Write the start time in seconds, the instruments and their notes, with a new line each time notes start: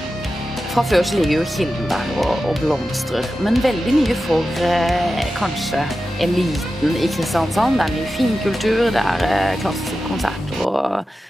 Already playing: lead electric guitar D#5
0.08 picked electric bass C1, distorted electric guitar C2
0.23 picked electric bass C#1, distorted electric guitar C#2, lead electric guitar G5, kick, crash
0.56 picked electric bass C1, distorted electric guitar C2, snare, crash
0.73 picked electric bass C1, distorted electric guitar C2, lead electric guitar F5
0.90 picked electric bass G#1, distorted electric guitar G#2, kick, crash
1.16 lead electric guitar D5
1.22 picked electric bass C1, distorted electric guitar C2, lead electric guitar D#5, kick, crash
1.54 picked electric bass C1, distorted electric guitar C2, lead electric guitar D5, crash
1.59 distorted electric guitar C2
1.72 picked electric bass C1, distorted electric guitar C2
1.89 picked electric bass C1, distorted electric guitar C2, snare, crash
2.21 picked electric bass C#1, distorted electric guitar C#2, lead electric guitar D5, kick, crash
2.39 picked electric bass C1, distorted electric guitar C2
2.54 picked electric bass C1, distorted electric guitar C2, lead electric guitar C5, kick, crash
2.88 picked electric bass C1, distorted electric guitar C2, crash
3.20 picked electric bass C1, distorted electric guitar C2, snare, crash
3.56 picked electric bass F#1, distorted electric guitar F#2, kick, crash
3.90 crash
4.05 picked electric bass G1, distorted electric guitar G2, kick
4.22 picked electric bass D#1, distorted electric guitar D#2, crash
4.54 picked electric bass F1, distorted electric guitar F2, snare, crash
4.89 picked electric bass C1, distorted electric guitar C2, kick, crash
5.04 picked electric bass C#1, distorted electric guitar C#2
5.20 picked electric bass C1, distorted electric guitar C2 G2 C3, lead electric guitar F5, kick, crash
5.24 distorted electric guitar C2 G2 C3
5.55 picked electric bass C1, distorted electric guitar C2 G2, open hi-hat
5.72 distorted electric guitar C2 G2
5.87 picked electric bass G1, distorted electric guitar C2 G2, lead electric guitar D#5, snare, open hi-hat
6.05 lead electric guitar C5
6.20 picked electric bass G1, distorted electric guitar C2 G2, open hi-hat
6.37 distorted electric guitar C2 G2
6.54 picked electric bass G1, distorted electric guitar C2 G2, kick, open hi-hat
6.59 lead electric guitar C5
6.87 picked electric bass C1, distorted electric guitar C2 G2, open hi-hat
7.04 distorted electric guitar C2 G2
7.20 picked electric bass C1, distorted electric guitar C2 G2, snare, open hi-hat
7.54 picked electric bass C1, distorted electric guitar C2 G2, lead electric guitar D#5, open hi-hat
7.71 distorted electric guitar C2 G2
7.88 picked electric bass C1, distorted electric guitar C2 G2 C3, kick, open hi-hat
8.19 picked electric bass C1, distorted electric guitar C2 G2, open hi-hat
8.24 distorted electric guitar C2 G2
8.39 distorted electric guitar C2 G2
8.53 picked electric bass G1, distorted electric guitar C2 G2, lead electric guitar C5, snare, open hi-hat
8.72 lead electric guitar A#4
8.87 picked electric bass G1, distorted electric guitar C2 G2, open hi-hat
9.04 distorted electric guitar C2 G2, lead electric guitar G4
9.19 picked electric bass G1, distorted electric guitar C2 G2, lead electric guitar D#4, kick, open hi-hat
9.52 picked electric bass C1, distorted electric guitar G2, open hi-hat
9.57 distorted electric guitar C2
9.71 distorted electric guitar C2 G2, snare
9.86 picked electric bass C#1, distorted electric guitar C#2 G#2 C#3, snare, open hi-hat
10.20 picked electric bass G1, distorted electric guitar G2 D3 G3, kick, open hi-hat
10.37 distorted electric guitar G2 D3
10.52 picked electric bass C1, distorted electric guitar C2 G2 C3, crash